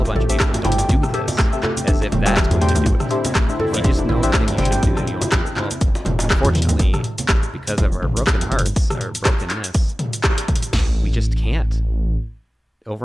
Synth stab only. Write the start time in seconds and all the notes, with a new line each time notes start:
0.30 C4 G4 A4 E5
0.65 C4 G4 A4 G5
1.14 C4 G4 A4 E5
1.53 C4 G4 A4 E5
1.88 C4 G4 A4 E5
2.26 C4 G4 A4 E5
2.61 D4 G4 C5 G5
3.11 D4 G4 C5 E5
3.49 D4 G4 C5 E5
3.84 D4 G4 C5 E5
4.23 D4 G4 C5 E5
4.58 D4 G4 C5 G5